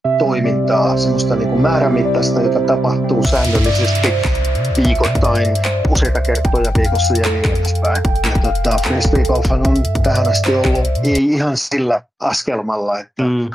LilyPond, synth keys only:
\new Staff \with { instrumentName = "Synth keys" } { \time 4/4 \key c \major \tempo 4 = 150 e''4 d''4 c''2 | e''4 d''4 c''2 | e''4 d''4 c''2 | e''4 d''4 c''2 |
g''4 f''4 a'2 | g''4 f''4 a'2 | e''4 d''4 c''2 | }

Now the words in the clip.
toimintaa, semmoista niin kuin määrämittaista, jota tapahtuu säännöllisesti viikoittain, useita kertoja viikossa ja niin edespäin. Ja tota, frisbee golf on tähän asti ollut ei ihan sillä askelmalla, että mm.